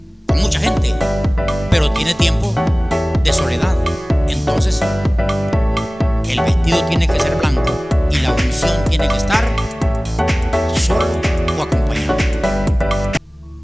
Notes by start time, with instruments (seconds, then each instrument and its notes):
0.29 analog synth bass D2, grand piano D3 F#4 C#5 D5 E5, kick
0.53 open hi-hat
0.66 analog synth bass A1, grand piano D3 F#4 C#5 D5 F#5
0.77 kick
1.01 analog synth bass G1, grand piano G3 G4 B4 D5 E5, open hi-hat
1.24 kick
1.38 analog synth bass G1, grand piano G3 G4 B4 D5 E5
1.48 open hi-hat, high woodblock
1.72 analog synth bass A1, grand piano A3 G4 A4 C#5 E5, kick
1.96 open hi-hat, high woodblock
2.19 analog synth bass A1, grand piano A3 G4 A4 C#5 E5, kick
2.43 open hi-hat
2.57 analog synth bass E2, grand piano A3 G4 A4 C#5 F#5
2.67 kick
2.91 analog synth bass E2, grand piano G4 A4 C#5 E5, open hi-hat
3.15 kick
3.28 analog synth bass E2, grand piano E3 F#4 G#4 C#5 D5
3.39 open hi-hat, high woodblock
3.62 analog synth bass E2, grand piano E3 F#4 G#4 C#5 D5, kick
3.86 open hi-hat, high woodblock
4.10 analog synth bass D2, grand piano D3 F#4 C#5 D5 E5, kick
4.34 open hi-hat
4.47 analog synth bass A1, grand piano D3 F#4 C#5 D5 F#5
4.58 kick
4.81 analog synth bass G1, grand piano G3 G4 B4 D5 E5, open hi-hat
5.05 kick
5.18 analog synth bass G1, grand piano G3 G4 B4 D5 E5
5.29 open hi-hat, high woodblock
5.53 analog synth bass A1, grand piano A3 G4 A4 C#5 E5, kick
5.77 open hi-hat, high woodblock
6.00 analog synth bass A1, grand piano A3 G4 A4 C#5 E5, kick
6.24 open hi-hat
6.38 analog synth bass E2, grand piano A3 G4 A4 C#5 F#5
6.48 kick
6.72 analog synth bass E2, grand piano G4 A4 C#5 E5, open hi-hat
6.96 kick
7.09 analog synth bass E1, grand piano E3 F#4 G#4 C#5 D5
7.20 grand piano E3 F#4 G#4 C#5 D5, open hi-hat, high woodblock
7.43 analog synth bass B1, kick
7.57 grand piano E3 F#4 G#4 C#5 D5
7.67 open hi-hat, high woodblock
7.91 analog synth bass D2, grand piano D3 F#4 C#5 D5 E5, kick, closed hi-hat
8.14 clap, open hi-hat
8.28 analog synth bass A1, grand piano D3 F#4 C#5 D5 F#5
8.38 kick, clap, closed hi-hat
8.52 closed hi-hat
8.62 analog synth bass G1, grand piano G3 G4 B4 D5 E5, open hi-hat
8.86 kick, closed hi-hat
8.99 analog synth bass G1, grand piano G3 G4 B4 D5 E5, closed hi-hat
9.10 open hi-hat, high woodblock
9.23 closed hi-hat
9.33 analog synth bass A1, grand piano A3 G4 A4 C#5 E5, kick, clap, closed hi-hat
9.47 closed hi-hat
9.58 open hi-hat, high woodblock
9.71 closed hi-hat
9.82 analog synth bass A1, grand piano A3 G4 A4 C#5 E5, kick, closed hi-hat
9.95 closed hi-hat
10.05 open hi-hat
10.19 analog synth bass E2, grand piano A3 G4 A4 C#5 F#5, closed hi-hat
10.29 kick, clap, closed hi-hat
10.42 closed hi-hat
10.53 analog synth bass E2, grand piano G4 A4 C#5 E5, open hi-hat
10.76 kick, clap, closed hi-hat
10.90 analog synth bass E2, grand piano E3 F#4 G#4 C#5 D5, closed hi-hat
11.01 open hi-hat, high woodblock
11.14 closed hi-hat
11.24 analog synth bass E2, grand piano E3 F#4 G#4 C#5 D5, kick, clap, closed hi-hat
11.38 closed hi-hat
11.48 open hi-hat, high woodblock
11.61 closed hi-hat
11.72 analog synth bass D2, grand piano D3 F#4 C#5 D5 E5, kick, closed hi-hat
11.95 clap, open hi-hat
12.09 analog synth bass A1, grand piano D3 F#4 C#5 D5 F#5
12.19 kick, clap, closed hi-hat
12.33 closed hi-hat
12.43 analog synth bass G1, grand piano G3 G4 B4 D5 E5, open hi-hat
12.67 kick, closed hi-hat
12.80 analog synth bass G1, grand piano G3 G4 B4 D5 E5, closed hi-hat
12.91 open hi-hat, high woodblock
13.04 closed hi-hat
13.14 clap